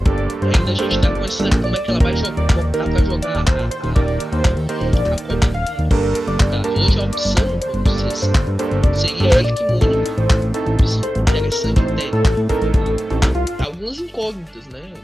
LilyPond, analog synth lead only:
\new Staff \with { instrumentName = "Analog synth lead" } { \time 4/4 \key g \minor \tempo 4 = 123 d''8 r16 c''8 r16 c''8 d''8 r8. d''8 r16 | bes'8 r16 d''8 r16 bes'8. r16 d''8 c''8 c''8 | d''8 r16 c''8 r16 c''8 d''8 r8. f''8 r16 | bes'8 r16 d''8 r16 bes'8. r16 d''8 c''8 c''8 |
d''8 r16 c''8 r16 c''8 d''8 r8. d''8 r16 | a'8 r16 c''8 r16 a'8. r16 c''8 bes'8 bes'8 | c''8 r16 a'8 r16 bes'8 a'8 r8. f'8 r16 | }